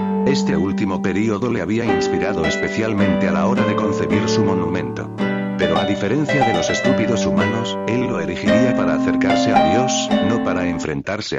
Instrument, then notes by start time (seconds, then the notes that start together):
nylon-string guitar
Already playing: G2 G3 A#3 A4
0.55 G4
1.85 G2 G3 B3 D4 G4
2.44 B4 E5
2.98 G2 G3 B3 D5
3.02 B4
3.55 A2 F#3 D4 A4 C5
4.10 A2 F#3 D4 F#4 A4
5.18 B2 G3 D4 G4 B4
5.62 B4 D5
5.76 D5 F#5
6.29 C5 E5
6.41 E5 G5
6.54 D5 F#5
6.69 C5 E5
6.83 G2 G3 D4 B4 D5
7.37 G2 G3 D4 G4 B4
8.46 C3 A3 C4 C5 D#5
9.30 D5 F5
9.53 C3 A3 C4 G5
9.57 D#5
10.08 D3 A3 C4 D5 F#5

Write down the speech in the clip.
Este último período le había inspirado especialmente a la hora de concebir su monumento. Pero a diferencia de los estúpidos humanos, él lo erigiría para acercarse a Dios, no para enfrentarse